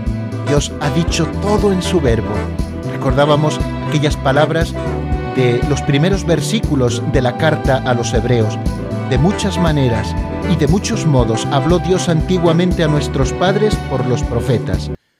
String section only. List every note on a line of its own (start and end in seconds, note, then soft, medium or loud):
0.00 1.04 C3 medium
0.00 1.06 G3 medium
0.00 1.06 A3 medium
0.00 1.06 B3 medium
0.00 1.06 E4 medium
1.08 2.83 D3 medium
1.08 6.85 E3 medium
1.08 4.83 G3 medium
1.08 6.85 B3 medium
1.08 2.83 E4 loud
2.85 9.13 C3 medium
2.85 4.85 E4 medium
4.87 6.87 F#3 medium
4.87 6.87 D4 medium
6.88 12.93 G3 medium
6.88 9.14 A3 medium
6.88 14.95 B3 medium
6.88 12.93 E4 medium
9.17 10.93 D3 medium
9.17 14.95 E3 medium
10.95 14.95 C3 medium
12.96 14.95 F#3 medium
12.96 14.95 D4 medium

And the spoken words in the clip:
Dios ha dicho todo en su verbo. Recordábamos aquellas palabras de los primeros versículos de la carta a los hebreos. De muchas maneras y de muchos modos habló Dios antiguamente a nuestros padres por los profetas.